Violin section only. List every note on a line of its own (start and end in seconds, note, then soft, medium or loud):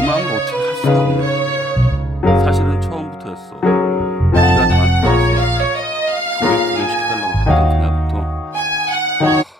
0.03 0.17 D#5 medium
0.17 0.52 C#5 medium
0.52 1.17 B4 medium
1.22 1.91 C#5 medium
4.35 4.67 A5 loud
4.70 5.05 F#5 medium
5.05 5.39 C#5 medium
5.39 5.59 F5 medium
5.60 5.74 C#5 medium
5.75 6.09 D#5 medium
6.10 6.79 F5 medium
6.80 7.49 G#5 medium
8.55 8.86 G#5 medium
8.89 9.23 F#5 medium
9.24 9.44 C#5 medium